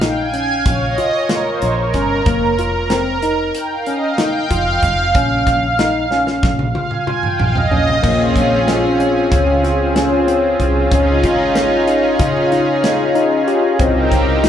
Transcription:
Already playing: fretless electric bass A#1
0.01 tine electric piano D#4, analog synth pad G5, snare, closed hi-hat
0.19 analog synth pad G#5
0.34 tine electric piano C#4, closed hi-hat
0.50 analog synth pad F5
0.66 fretless electric bass A#1, analog synth pad C#5, kick, closed hi-hat
0.83 analog synth pad D#5
0.98 tine electric piano F4, closed hi-hat
1.15 analog synth pad C#5
1.29 tine electric piano F4, analog synth pad A#4, snare, closed hi-hat
1.47 analog synth pad C5
1.62 fretless electric bass A#1, analog synth pad C#5, closed hi-hat
1.79 analog synth pad A#4
1.94 fretless electric bass G1, tine electric piano C#4, kick, snare, closed hi-hat
2.26 fretless electric bass F1, tine electric piano A#3, kick, closed hi-hat
2.59 tine electric piano F4, closed hi-hat
2.90 tine electric piano C4, snare, closed hi-hat
3.22 tine electric piano D#4, closed hi-hat
3.55 analog synth pad G5, closed hi-hat
3.71 analog synth pad F5
3.86 tine electric piano C#4, analog synth pad D#5, closed hi-hat
4.03 analog synth pad F5
4.18 tine electric piano D#4, analog synth pad G5, snare, closed hi-hat
4.51 fretless electric bass F1, tine electric piano F4, analog synth pad F5, kick, closed hi-hat
4.82 fretless electric bass F1, kick, closed hi-hat
5.15 fretless electric bass A#1, tine electric piano C#4, kick, closed hi-hat
5.47 fretless electric bass A#1, kick, snare, closed hi-hat
5.79 tine electric piano D#4, snare, closed hi-hat
6.11 tine electric piano C#4, snare
6.27 snare
6.43 fretless electric bass A#1, kick, snare
6.59 high tom
6.75 tine electric piano F4, analog synth pad F5, high tom
6.90 analog synth pad G#5, mid tom
7.07 tine electric piano F4, mid tom
7.21 analog synth pad G5, mid tom
7.37 fretless electric bass A#1, analog synth pad F5, mid tom
7.53 analog synth pad D#5, floor tom
7.71 fretless electric bass A#1, tine electric piano C#4, floor tom
7.88 floor tom
8.02 fretless electric bass A#1, tine electric piano A#3, analog synth pad C4 C#4 F4 G#4, kick, crash
8.36 fretless electric bass A#1, kick, closed hi-hat
8.67 tine electric piano C#4, snare, closed hi-hat
8.99 tine electric piano C#4, closed hi-hat
9.32 fretless electric bass C#2, kick, snare, closed hi-hat
9.64 tine electric piano F4, snare, closed hi-hat
9.95 tine electric piano C#4, snare, closed hi-hat
10.28 tine electric piano C4, closed hi-hat
10.60 fretless electric bass C2, kick, closed hi-hat
10.90 fretless electric bass C#2, analog synth pad C#4 D#4 F4 G#4, tine electric piano C#4, kick, closed hi-hat
11.24 fretless electric bass G#1, tine electric piano F4, kick, closed hi-hat
11.55 snare, closed hi-hat
11.87 tine electric piano D#4, closed hi-hat
12.19 fretless electric bass C#3, tine electric piano F4, kick, closed hi-hat
12.52 tine electric piano D#4, snare, closed hi-hat
12.84 snare, closed hi-hat
13.15 tine electric piano D#4, closed hi-hat
13.48 tine electric piano G4, closed hi-hat
13.78 fretless electric bass C2, analog synth pad C4 D#4 G4 A#4, tine electric piano C4, kick, closed hi-hat
14.12 fretless electric bass C2, kick, snare, closed hi-hat
14.43 tine electric piano D#4, snare, closed hi-hat

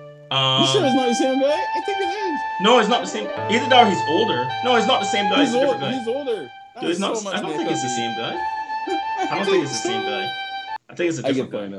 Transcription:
Already playing: koto D3
0.83 violin G5
1.50 violin A5
1.85 violin G5
2.18 violin A5
2.91 violin G5
2.99 violin C4
3.04 violin D4 D#4
3.12 violin G4
3.17 violin A4 C5
3.25 violin D5 D#5
3.33 koto A2, violin G5
3.38 violin A5
4.50 violin G5
5.21 violin G#5
5.40 violin G5
5.60 violin G#5
5.79 violin G5
7.53 violin A5
7.60 violin G5
8.36 violin A5
8.69 violin A5
8.88 violin G5
9.05 violin A5
9.20 violin G5
9.31 violin A5 D7
9.35 violin C7
9.39 violin G6 A6
9.46 violin G5 D6 D#6
9.53 violin C6
9.58 violin A5
9.62 violin G5
10.71 violin A5

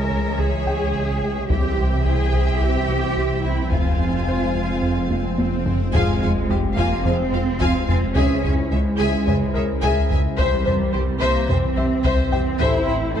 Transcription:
Already playing: double bass section C#2, detuned saw bass C#2, analog synth pad E3 G#3 G#4 C#5, viola section G#3, cello section A#4, violin section C#5 E5, felt piano G5 G#5
0.10 analog synth bass C#2
0.38 analog synth bass C#2, cello section G#4
0.66 analog synth bass C#2, felt piano G5
0.94 analog synth bass C#2
1.22 analog synth bass C#2
1.49 detuned saw bass C2, double bass section C2, analog synth bass C2, analog synth pad E3 C4 E4 C5, viola section C4, cello section G4, violin section E5 G5, taiko
1.77 analog synth bass C2
2.06 analog synth bass C2, cello section G#4
2.33 analog synth bass C2
2.61 analog synth bass C2, cello section G4
2.88 analog synth bass C2
3.16 analog synth bass C2
3.44 analog synth bass C2, cello section E4
3.71 detuned saw bass F1, analog synth bass F2, double bass section F2, analog synth pad G#3 F4, cello section F4, violin section F5 G#5, taiko, swell
3.99 analog synth bass F2
4.27 analog synth bass F2, felt piano C5
4.55 analog synth bass F2
4.82 analog synth bass F2
5.10 analog synth bass F2, taiko high
5.38 analog synth bass F2, taiko high
5.66 analog synth bass F2, taiko low
5.94 detuned saw bass F1, analog synth bass F2, double bass section F2, trombone section F3 G#3, cello section G#3, analog synth pad G#3 C4 F4 C5, viola section F4, french horn section G#4 C5, violin section F5 G#5, taiko, sub drop
6.21 analog synth bass F2, double bass section F2, viola section F4, violin section F5 G#5, taiko low
6.49 analog synth bass F2, double bass section F2, viola section F4, felt piano G4, violin section C5 F5
6.77 analog synth bass F2, double bass section F2, cello section A#3, viola section F4, violin section F5 G#5
7.05 double bass section F2, analog synth bass F3, trombone section F3 G#3, cello section C4, viola section F4, french horn section G#4 C5, violin section F5 G#5, taiko low
7.33 double bass section F2, analog synth bass F2, viola section F4, violin section C5 F5
7.60 analog synth bass F2, double bass section F2, viola section F4, violin section F5 G#5, taiko
7.87 double bass section F2, analog synth bass F2, cello section C4, viola section F4, violin section F5 G#5, taiko low
8.15 double bass section C#2, detuned saw bass C#2, analog synth bass C#2, trombone section E3 G#3, analog synth pad C#4 E4, cello section C#4, viola section G#4, french horn section G#4 C#5, violin section E5 G#5, taiko
8.43 double bass section C#2, analog synth bass C#2, viola section G#4, violin section E5 G#5, taiko low
8.71 analog synth bass C#2, double bass section C#2, cello section G#3, viola section G#4, violin section C#5 E5
8.98 double bass section C#2, analog synth bass C#2, viola section G#4, violin section E5 G#5
9.27 double bass section C#2, analog synth bass C#3, trombone section E3 G#3, viola section G#4, french horn section G#4 C#5, violin section E5 G#5, taiko low
9.54 analog synth bass C#2, double bass section C#2, viola section G#4, felt piano A#4, violin section C#5 E5
9.81 analog synth bass C#2, double bass section C#2, viola section G#4, violin section E5 G#5, taiko
10.09 double bass section C#2, analog synth bass C#2, viola section G#4, violin section E5 G#5, taiko low
10.38 analog synth bass C2, detuned saw bass C2, double bass section C2, trombone section C3 E3, analog synth pad E3 C4 G4 C5, cello section G3, viola section C5, french horn section C5, violin section C5 E5, taiko
10.65 analog synth bass C2, double bass section C2, viola section C5, violin section C5 E5, felt piano C5, taiko low
10.93 analog synth bass C2, double bass section C2, violin section G4 C5, viola section C5
11.20 analog synth bass C2, double bass section C2, cello section A#3, violin section C5 E5, viola section C5
11.48 double bass section C2, analog synth bass C3, trombone section C3 E3, cello section C4, violin section C5 E5, viola section C5, french horn section C5, taiko low
11.76 analog synth bass C2, double bass section C2, violin section G4 C5, viola section C5, felt piano E5
12.04 analog synth bass C2, double bass section C2, violin section C5 E5, viola section C5, taiko
12.31 analog synth bass C2, double bass section C2, cello section C4, felt piano G4 G5, violin section C5 E5, viola section C5, taiko low
12.59 detuned saw bass A1, double bass section A1, analog synth bass A2, trombone section C3 E3, analog synth pad E4, cello section E4, french horn section A4 C5, violin section C5 E5, viola section C5, taiko
12.87 double bass section A1, analog synth bass A2, violin section C5 E5, viola section C5
13.15 double bass section A1, analog synth bass A2, cello section A3, violin section A4 C5, viola section C5

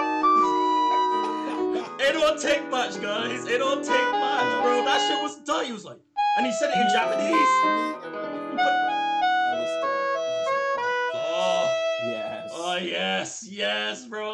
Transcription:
Already playing: steel-string acoustic guitar D#3 D#4 F#4
0.01 harmonica A5
0.21 steel-string acoustic guitar F#4, harmonica D6
0.43 steel-string acoustic guitar F#2, harmonica B5
0.89 steel-string acoustic guitar D#4
1.11 steel-string acoustic guitar D#3 A3
1.58 steel-string acoustic guitar F#4
1.79 steel-string acoustic guitar E2 G#4
2.26 steel-string acoustic guitar D4
2.47 steel-string acoustic guitar E3
2.94 steel-string acoustic guitar G#4
3.18 steel-string acoustic guitar B2
3.64 steel-string acoustic guitar D4
3.87 steel-string acoustic guitar E3 G#3, harmonica B4
4.13 harmonica G#4
4.36 steel-string acoustic guitar D4, harmonica B4
4.59 steel-string acoustic guitar E2 D4, harmonica G#4
4.86 harmonica G#4
6.18 harmonica G#5
6.45 harmonica E5
6.73 harmonica F#5
7.02 steel-string acoustic guitar F2 G4, harmonica E5
7.33 harmonica C5
7.63 steel-string acoustic guitar D#4
7.93 steel-string acoustic guitar E2
8.03 steel-string acoustic guitar E3
8.13 steel-string acoustic guitar G#3
8.24 steel-string acoustic guitar D4
8.33 steel-string acoustic guitar G#4
8.58 harmonica F#5
8.89 harmonica G#5
9.22 harmonica F#5
9.53 steel-string acoustic guitar B4, harmonica E5
9.59 steel-string acoustic guitar E5
9.84 harmonica C#5
10.16 harmonica E5
10.48 harmonica C#5
10.78 harmonica B4
11.10 harmonica E5

